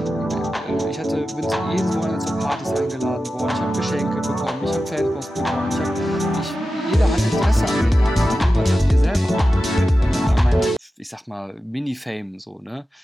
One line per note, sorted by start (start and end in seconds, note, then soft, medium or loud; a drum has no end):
0.00 0.77 D4 medium
0.00 0.77 A4 medium
0.00 0.77 B4 medium
0.00 0.77 G5 medium
0.05 0.27 E3 medium
0.05 0.27 A3 medium
0.05 0.27 B3 medium
0.05 0.27 D4 medium
0.05 0.27 G4 medium
0.05 shaker soft
0.29 0.48 E3 medium
0.29 0.48 A3 medium
0.29 0.49 B3 medium
0.29 0.49 D4 medium
0.29 0.49 G4 medium
0.29 shaker medium
0.44 shaker soft
0.54 clap loud
0.54 shaker soft
0.67 0.85 F#3 loud
0.67 0.85 A3 medium
0.67 0.85 C#4 medium
0.67 0.85 E4 medium
0.67 0.86 A4 loud
0.79 2.98 E4 medium
0.79 2.98 A4 medium
0.79 2.98 F#5 medium
0.79 shaker medium
0.93 shaker soft
1.03 1.16 F#3 medium
1.03 1.16 A3 medium
1.03 1.16 C#4 medium
1.03 1.16 E4 medium
1.03 1.16 A4 medium
1.03 shaker soft
1.29 shaker medium
1.41 1.74 F#3 medium
1.41 1.74 A3 medium
1.41 1.74 C#4 medium
1.41 1.74 E4 medium
1.41 1.75 A4 loud
1.41 shaker soft
1.53 clap loud
1.53 shaker soft
1.77 1.96 F#3 loud
1.77 1.96 A3 medium
1.77 1.96 C#4 medium
1.77 1.96 E4 medium
1.77 1.96 A4 loud
1.77 shaker medium
1.91 shaker soft
2.01 2.23 F#3 medium
2.01 2.23 A3 medium
2.01 2.24 C#4 medium
2.01 2.24 E4 medium
2.01 2.24 A4 medium
2.01 shaker soft
2.26 2.45 F#3 medium
2.26 2.45 A3 medium
2.26 2.45 C#4 medium
2.26 2.45 E4 medium
2.26 2.45 A4 loud
2.26 shaker medium
2.41 shaker soft
2.51 clap loud
2.51 shaker soft
2.64 2.82 F#3 loud
2.64 2.82 A3 medium
2.64 2.82 C#4 medium
2.64 2.82 E4 medium
2.64 2.82 A4 loud
2.76 shaker medium
2.90 shaker soft
2.99 3.13 F#3 medium
2.99 3.13 A3 medium
2.99 3.13 B3 medium
2.99 4.70 D4 medium
2.99 3.13 D4 medium
2.99 3.13 A4 medium
2.99 4.70 B4 medium
2.99 4.70 A5 medium
2.99 riser medium
2.99 shaker soft
3.25 shaker medium
3.38 3.71 F#3 medium
3.38 3.71 A3 medium
3.38 3.71 B3 medium
3.38 3.71 D4 medium
3.38 3.71 A4 loud
3.38 shaker soft
3.49 clap loud
3.49 shaker soft
3.73 3.93 F#3 medium
3.73 3.93 A3 medium
3.73 3.93 B3 medium
3.73 3.93 D4 medium
3.73 3.93 A4 loud
3.73 shaker medium
3.88 shaker soft
3.98 4.20 F#3 medium
3.98 4.20 A3 medium
3.98 4.20 B3 medium
3.98 4.21 D4 medium
3.98 4.21 A4 medium
3.98 shaker soft
4.23 4.42 F#3 medium
4.23 4.42 A3 medium
4.23 4.42 B3 medium
4.23 4.42 D4 medium
4.23 4.42 A4 medium
4.23 shaker medium
4.37 shaker soft
4.48 clap loud
4.48 shaker soft
4.61 4.79 E3 loud
4.61 4.79 G3 medium
4.61 4.79 B3 medium
4.61 4.79 D4 medium
4.61 4.79 G4 loud
4.72 6.91 E4 medium
4.72 6.91 D5 medium
4.72 6.91 G5 medium
4.72 shaker medium
4.86 shaker soft
4.97 5.09 E3 medium
4.97 5.09 G3 medium
4.97 5.10 B3 medium
4.97 5.10 D4 medium
4.97 5.10 G4 medium
4.97 shaker soft
5.22 shaker medium
5.35 5.68 E3 loud
5.35 5.68 G3 medium
5.35 5.68 B3 medium
5.35 5.68 D4 medium
5.35 5.68 G4 loud
5.35 shaker soft
5.46 clap loud
5.46 shaker soft
5.70 5.89 E3 medium
5.70 5.89 G3 medium
5.70 5.89 B3 medium
5.70 5.90 D4 medium
5.70 5.90 G4 loud
5.70 shaker medium
5.85 shaker soft
5.95 6.17 E3 medium
5.95 6.17 G3 medium
5.95 6.17 B3 medium
5.95 6.17 D4 medium
5.95 6.17 G4 medium
5.95 shaker soft
6.19 6.39 E3 medium
6.19 6.39 G3 medium
6.19 6.39 B3 medium
6.19 6.39 D4 medium
6.19 6.39 G4 loud
6.19 shaker medium
6.34 shaker soft
6.93 7.06 G3 medium
6.93 7.06 B3 medium
6.93 7.06 D4 medium
6.93 7.06 E4 medium
6.93 8.64 G4 medium
6.93 7.06 A4 medium
6.93 8.64 D5 medium
6.93 8.64 B5 medium
6.93 kick loud
6.93 closed hi-hat medium
6.93 crash loud
6.93 tambourine medium
6.93 shaker soft
7.07 muted fingered electric bass stroke soft
7.07 closed hi-hat soft
7.07 tambourine soft
7.07 high conga medium
7.18 7.26 A2 loud
7.18 open hi-hat loud
7.18 tambourine medium
7.18 shaker medium
7.31 7.64 G3 loud
7.31 7.64 B3 medium
7.31 7.65 D4 medium
7.31 7.65 E4 medium
7.31 7.65 A4 loud
7.31 closed hi-hat soft
7.31 tambourine soft
7.31 low conga medium
7.31 shaker soft
7.42 kick loud
7.42 clap loud
7.42 closed hi-hat loud
7.42 tambourine medium
7.42 shaker soft
7.56 7.63 A2 medium
7.56 closed hi-hat soft
7.56 tambourine soft
7.67 7.86 G3 loud
7.67 7.86 B3 medium
7.67 7.86 D4 medium
7.67 7.86 E4 medium
7.67 7.86 A4 loud
7.67 muted fingered electric bass stroke soft
7.67 open hi-hat loud
7.67 tambourine loud
7.67 high conga medium
7.67 shaker medium
7.81 7.88 A2 medium
7.81 kick medium
7.81 tambourine soft
7.81 shaker soft
7.91 8.13 G3 medium
7.91 8.14 B3 medium
7.91 8.14 D4 medium
7.91 8.14 E4 medium
7.91 8.14 A4 medium
7.91 kick loud
7.91 closed hi-hat medium
7.91 tambourine medium
7.91 shaker soft
8.05 muted fingered electric bass stroke soft
8.05 closed hi-hat soft
8.05 tambourine soft
8.16 8.25 A1 medium
8.16 8.35 G3 medium
8.16 8.35 B3 medium
8.16 8.35 D4 medium
8.16 8.35 E4 medium
8.16 8.35 A4 loud
8.16 open hi-hat loud
8.16 tambourine medium
8.16 low conga medium
8.16 shaker medium
8.30 muted fingered electric bass stroke soft
8.30 closed hi-hat soft
8.30 tambourine soft
8.30 high conga loud
8.30 shaker soft
8.40 8.49 A1 medium
8.40 kick loud
8.40 clap loud
8.40 closed hi-hat loud
8.40 tambourine medium
8.40 shaker soft
8.54 8.61 A2 loud
8.54 8.72 F#3 loud
8.54 8.72 A3 loud
8.54 8.72 C#4 medium
8.54 8.72 E4 medium
8.54 8.72 A4 loud
8.54 closed hi-hat soft
8.54 tambourine soft
8.65 8.74 F#2 medium
8.65 10.77 F#4 medium
8.65 10.77 E5 medium
8.65 10.77 A5 medium
8.65 open hi-hat loud
8.65 tambourine loud
8.65 shaker medium
8.79 8.86 F#1 medium
8.79 tambourine soft
8.79 shaker soft
8.90 9.03 F#3 medium
8.90 9.03 A3 medium
8.90 9.03 C#4 medium
8.90 9.03 E4 medium
8.90 9.03 A4 medium
8.90 kick loud
8.90 closed hi-hat medium
8.90 tambourine medium
8.90 shaker soft
9.04 muted fingered electric bass stroke soft
9.04 closed hi-hat soft
9.04 tambourine soft
9.04 high conga medium
9.15 9.23 F#2 loud
9.15 open hi-hat loud
9.15 tambourine medium
9.15 shaker medium
9.28 9.61 F#3 medium
9.28 9.61 A3 medium
9.28 9.61 C#4 medium
9.28 9.61 E4 medium
9.28 9.61 A4 loud
9.28 closed hi-hat soft
9.28 tambourine soft
9.28 low conga loud
9.28 shaker soft
9.39 kick loud
9.39 clap loud
9.39 closed hi-hat loud
9.39 tambourine medium
9.39 shaker soft
9.53 9.60 F#2 medium
9.53 closed hi-hat soft
9.53 tambourine soft
9.63 9.83 F#3 loud
9.63 9.83 A3 medium
9.63 9.83 C#4 medium
9.63 9.83 E4 medium
9.63 9.83 A4 loud
9.63 muted fingered electric bass stroke soft
9.63 open hi-hat loud
9.63 tambourine loud
9.63 high conga medium
9.63 shaker medium
9.77 9.84 F#2 medium
9.77 closed hi-hat soft
9.77 tambourine soft
9.77 shaker soft
9.88 10.10 F#3 medium
9.88 10.10 A3 medium
9.88 10.10 C#4 medium
9.88 10.11 E4 medium
9.88 10.11 A4 medium
9.88 kick loud
9.88 closed hi-hat medium
9.88 tambourine medium
9.88 shaker soft
10.02 10.09 F#1 medium
10.02 closed hi-hat soft
10.02 tambourine soft
10.12 10.32 F#3 medium
10.12 10.32 A3 medium
10.12 10.32 C#4 medium
10.12 10.32 E4 medium
10.12 10.32 A4 loud
10.12 open hi-hat loud
10.12 tambourine medium
10.12 low conga medium
10.12 shaker medium
10.27 10.33 F#1 loud
10.27 kick medium
10.27 closed hi-hat soft
10.27 tambourine soft
10.27 high conga loud
10.27 shaker soft
10.37 10.46 F#1 medium
10.37 kick loud
10.37 clap loud
10.37 closed hi-hat medium
10.37 tambourine medium
10.37 shaker soft
10.51 10.62 E2 medium
10.51 10.69 F#3 loud
10.51 10.69 A3 medium
10.51 10.69 C#4 medium
10.51 10.69 E4 medium
10.51 10.69 A4 loud
10.51 closed hi-hat soft
10.51 tambourine soft
10.62 muted fingered electric bass stroke soft
10.62 open hi-hat loud
10.62 tambourine medium
10.62 shaker medium